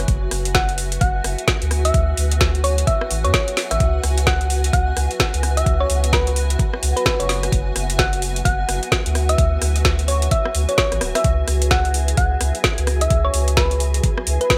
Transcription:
Already playing: F#4 B4 E5 F#5 G#5
0.08 F#1, kick, closed hi-hat
0.31 F#1, cross-stick, open hi-hat
0.45 closed hi-hat
0.55 F#5, kick, snare
0.69 closed hi-hat
0.78 open hi-hat
0.92 closed hi-hat
1.01 F#1 F#5, kick, closed hi-hat
1.24 F#1, cross-stick, open hi-hat
1.38 closed hi-hat
1.48 kick, snare
1.62 D2, closed hi-hat
1.71 cross-stick, open hi-hat
1.85 E5, closed hi-hat
1.94 D2, kick, closed hi-hat
2.17 D2, open hi-hat
2.32 closed hi-hat
2.41 kick, snare
2.55 closed hi-hat
2.64 C#5, open hi-hat
2.78 closed hi-hat
2.87 E5, kick, closed hi-hat
3.01 cross-stick
3.10 A1, open hi-hat
3.24 F#2 C#5, closed hi-hat
3.34 C#5, kick, snare
3.48 closed hi-hat
3.57 snare, open hi-hat
3.71 A1 E5, cross-stick, closed hi-hat
3.80 C#2, kick, closed hi-hat
4.04 C#2, cross-stick, open hi-hat
4.18 closed hi-hat
4.27 F#5, kick, snare
4.41 closed hi-hat
4.50 open hi-hat
4.64 closed hi-hat
4.73 C#2 F#5, kick, closed hi-hat
4.97 C#2, cross-stick, open hi-hat
5.11 closed hi-hat
5.20 kick, snare
5.34 C#2, closed hi-hat
5.43 cross-stick, open hi-hat
5.57 E5, closed hi-hat
5.66 C#2, kick, closed hi-hat
5.80 C#5
5.90 C#2, open hi-hat
6.04 closed hi-hat
6.13 B4, kick, snare
6.27 closed hi-hat
6.36 open hi-hat
6.50 closed hi-hat
6.59 kick, closed hi-hat
6.74 cross-stick
6.83 C#2, open hi-hat
6.96 B4, closed hi-hat
7.06 B4, kick, snare
7.20 F#1 C#5, closed hi-hat
7.29 snare, open hi-hat
7.43 cross-stick, closed hi-hat
7.52 F#1, kick, closed hi-hat
7.76 F#1, cross-stick, open hi-hat
7.90 closed hi-hat
7.99 F#5, kick, snare
8.13 closed hi-hat
8.22 open hi-hat
8.36 closed hi-hat
8.45 F#1 F#5, kick, closed hi-hat
8.69 F#1, cross-stick, open hi-hat
8.83 closed hi-hat
8.92 kick, snare
9.06 D2, closed hi-hat
9.15 cross-stick, open hi-hat
9.29 E5, closed hi-hat
9.38 D2, kick, closed hi-hat
9.62 D2, cross-stick, open hi-hat
9.76 closed hi-hat
9.85 kick, snare
9.99 closed hi-hat
10.08 C#5, open hi-hat
10.22 closed hi-hat
10.31 E5, kick, closed hi-hat
10.45 cross-stick
10.55 D2, open hi-hat
10.69 C#5, closed hi-hat
10.78 C#5, kick, snare
10.92 A1, cross-stick, closed hi-hat
11.01 D1, cross-stick, open hi-hat
11.15 E5, cross-stick, closed hi-hat
11.24 C#2 G#4 G#5, kick, closed hi-hat
11.48 C#2, cross-stick, open hi-hat
11.62 closed hi-hat
11.71 F#5, kick, snare
11.85 closed hi-hat
11.94 open hi-hat
12.08 closed hi-hat
12.17 C#2 F#5, kick, closed hi-hat
12.41 C#2, cross-stick, open hi-hat
12.55 closed hi-hat
12.64 kick, snare
12.78 C#2, closed hi-hat
12.87 cross-stick, open hi-hat
13.01 E5, closed hi-hat
13.10 C#2, kick, closed hi-hat
13.25 C#5
13.34 C#2, open hi-hat
13.48 closed hi-hat
13.57 B4, kick, snare
13.71 closed hi-hat
13.80 open hi-hat
13.94 closed hi-hat
14.04 kick, closed hi-hat
14.18 cross-stick
14.27 C#2, open hi-hat
14.41 B4, closed hi-hat
14.50 B4, kick, snare

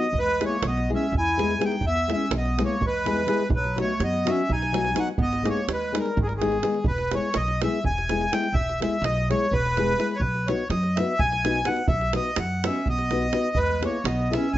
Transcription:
Already playing: B3 D#5
0.03 davul high
0.13 E2, davul low
0.19 G#3 B4
0.28 davul high
0.40 G#3 B3 E4 G#4, davul high
0.45 A#3 C#5
0.62 B1, davul high
0.67 B3 D#5
0.77 davul high
0.89 G#3 B3 E4 G#4
0.94 C#4 E5
1.12 E2, davul low
1.18 E4 G#5
1.37 G#3 B3 E4 G#4, davul high
1.51 davul high
1.59 G#3 B3 E4 G#4, davul high
1.65 D#4 G5
1.72 davul high
1.81 E2, davul low
1.87 B3 E5
1.95 davul high
2.08 G#3 B3 E4 G#4, davul high
2.13 C#4 E5
2.31 B1, davul high
2.37 B3 D#5
2.46 davul high
2.58 G#3 B3 E4 G#4, davul high
2.63 A#3 C#5
2.81 E2 G#3, davul low
2.87 B4
3.05 G#3 B3 E4 G#4, davul high
3.17 davul high
3.27 G#3 B3 E4 G#4, davul high
3.40 davul high
3.50 B1 F#3, davul low
3.56 B4
3.64 davul high
3.76 F#3 B3 D#4 F#4, davul high
3.81 A3 C#5
4.00 F#2 B3, davul high
4.04 D#5
4.13 davul high
4.25 F#3 B3 D#4 F#4, davul high
4.29 C#4 E5
4.49 B1 D#4 G#5, davul low
4.62 davul high
4.73 F#3 B3 D#4 F#4, davul high
4.85 davul high
4.94 F#3 B3 D#4 F#4, davul high
4.98 D#4 F#5
5.07 davul high
5.18 G#1 B3, davul low
5.22 D#5
5.33 davul high
5.43 G#3 A#3 B3 D#4 G#4, davul high
5.50 C#5
5.57 davul high
5.68 D#2 G#3, davul high
5.73 B4
5.82 davul high
5.92 G#3 B3 D#4 G#4, davul high
5.96 G3 A#4
6.06 davul high
6.17 G#1 D#3, davul low
6.23 G3 G#4 A#4
6.29 davul high
6.35 D#3 G#4
6.41 G#3 B3 D#4 G#4, davul high
6.52 davul high
6.63 G#3 B3 D#4 G#4, davul high
6.74 davul high
6.84 E1 B4, davul low
6.98 davul high
7.11 G#3 B3 E4 G#4 C#5, davul high
7.34 B1 D#5, davul high
7.48 davul high
7.62 G#3 B3 E4 G#4 E5, davul high
7.84 E1 G#5, davul low
7.98 davul high
8.09 G#3 B3 E4 G#4, davul high
8.21 davul high
8.32 G#3 B3 E4 G#4 G5, davul high
8.44 davul high
8.53 E1 E5, davul low
8.69 davul high
8.80 G#3 B3 E4 G#4 E5, davul high
9.02 B1 D#5, davul high
9.17 davul high
9.30 G#3 B3 E4 G#4 C#5, davul high
9.51 E1 B4, davul low
9.66 davul high
9.77 G#3 B3 E4 G#4, davul high
9.89 davul high
9.98 G#3 B3 E4 G#4, davul high
10.11 davul high
10.15 C#5
10.20 B1 B4, davul low
10.35 davul high
10.47 B3 D#4 F#4 B4 C#5, davul high
10.70 F#2 D#5, davul high
10.83 davul high
10.96 B3 D#4 E5, davul high
11.00 F#4 B4
11.19 B1 G#5, davul low
11.32 davul high
11.44 B3 D#4 F#4 B4, davul high
11.55 davul high
11.65 B3 D#4 F#4 B4 F#5, davul high
11.77 davul high
11.88 B1 E5, davul low
12.01 davul high
12.13 B3 D#4 F#4 B4 D#5, davul high
12.36 F#2 F#5, davul high
12.64 B3 C#4 D#4 F#4 B4 E5, davul high
12.75 davul high
12.86 B1 B3 D#5, davul low
12.98 davul high
13.11 B3 D#4 F#4 B4, davul high
13.22 davul high
13.33 B3 D#4 F#4 B4, davul high
13.55 E2 G#3 B4, davul low
13.70 davul high
13.81 A#3 B3 E4 G#4 B4, davul high
13.85 C#5
14.04 B1 B3 D#5, davul high
14.20 davul high
14.31 B3 E4 G#4 B4 E5, davul high
14.36 C#4
14.53 E2 G#5

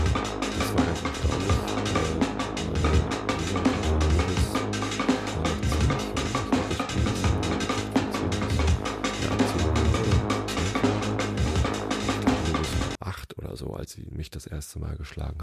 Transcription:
0.06 G#1, kick, closed hi-hat
0.15 cross-stick
0.24 closed hi-hat
0.42 cross-stick, closed hi-hat
0.52 open hi-hat
0.60 cross-stick, closed hi-hat
0.78 snare, closed hi-hat
0.87 cross-stick, open hi-hat
0.95 closed hi-hat
1.05 cross-stick
1.13 D#1, closed hi-hat
1.23 kick, open hi-hat
1.31 F#1, cross-stick, closed hi-hat
1.40 open hi-hat
1.49 G#1, kick, cross-stick, closed hi-hat
1.68 closed hi-hat
1.77 cross-stick
1.85 closed hi-hat
1.95 cross-stick, open hi-hat
2.04 closed hi-hat
2.21 cross-stick, snare, closed hi-hat
2.39 G#1, cross-stick, closed hi-hat
2.57 closed hi-hat
2.75 D#2, kick, open hi-hat
2.84 cross-stick
2.93 G#1, kick, closed hi-hat
3.11 cross-stick, closed hi-hat
3.29 cross-stick, closed hi-hat
3.39 open hi-hat
3.47 closed hi-hat
3.56 cross-stick
3.65 snare, closed hi-hat
3.73 cross-stick, open hi-hat
3.83 D#2, closed hi-hat
4.01 cross-stick, closed hi-hat
4.10 kick, open hi-hat
4.19 D#1, cross-stick, closed hi-hat
4.28 open hi-hat
4.37 G#1, kick, cross-stick, closed hi-hat
4.55 cross-stick, closed hi-hat
4.73 closed hi-hat
4.81 cross-stick, open hi-hat
4.91 closed hi-hat
4.99 cross-stick
5.09 snare, closed hi-hat
5.27 G#1, cross-stick, closed hi-hat
5.45 cross-stick, closed hi-hat
5.63 D#2, kick, open hi-hat
5.72 cross-stick
5.81 G#1, kick, closed hi-hat
5.90 cross-stick
5.99 closed hi-hat
6.17 cross-stick, closed hi-hat
6.25 open hi-hat
6.35 cross-stick, closed hi-hat
6.52 snare, closed hi-hat
6.62 cross-stick, open hi-hat
6.71 closed hi-hat
6.80 cross-stick
6.88 D#1, closed hi-hat
6.98 kick, open hi-hat
7.06 F#1, cross-stick, closed hi-hat
7.15 open hi-hat
7.24 G#1, kick, cross-stick, closed hi-hat
7.43 closed hi-hat
7.51 cross-stick
7.60 closed hi-hat
7.69 cross-stick, open hi-hat
7.77 closed hi-hat
7.96 cross-stick, snare, closed hi-hat
8.14 G#1, cross-stick, closed hi-hat
8.32 closed hi-hat
8.42 cross-stick
8.50 D#2, kick, open hi-hat
8.59 cross-stick
8.67 G#1, kick, closed hi-hat
8.85 cross-stick, closed hi-hat
9.04 cross-stick, closed hi-hat
9.13 open hi-hat
9.22 closed hi-hat
9.31 cross-stick
9.39 snare, closed hi-hat
9.49 cross-stick, open hi-hat
9.58 D#2, closed hi-hat
9.76 cross-stick, closed hi-hat
9.85 kick, open hi-hat
9.94 D#1, cross-stick, closed hi-hat
10.04 open hi-hat
10.11 G#1, kick, cross-stick, closed hi-hat
10.30 cross-stick, closed hi-hat
10.48 closed hi-hat
10.57 cross-stick, open hi-hat
10.65 closed hi-hat
10.75 cross-stick
10.83 snare, closed hi-hat
11.01 G#1, cross-stick, closed hi-hat
11.19 cross-stick, closed hi-hat
11.37 D#2, kick, open hi-hat
11.46 cross-stick
11.56 G#1, kick, closed hi-hat
11.64 cross-stick
11.74 closed hi-hat
11.91 cross-stick, closed hi-hat
12.00 open hi-hat
12.09 cross-stick, closed hi-hat
12.27 snare, closed hi-hat
12.36 cross-stick, open hi-hat
12.45 closed hi-hat
12.54 cross-stick
12.63 D#1, closed hi-hat
12.72 kick, open hi-hat
12.81 F#1, cross-stick, closed hi-hat
12.91 open hi-hat

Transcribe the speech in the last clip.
das war ganz erstaunlich. Äh, meine jüngere Tochter Lovis war noch ziemlich jung. Ich glaube, das Spiel ist irgendwie gedacht für zehn bis äh, ab zehn Jahre oder ab zwölf Jahre. Und ich glaube, Lovis war acht oder so, als sie mich das erste Mal geschlagen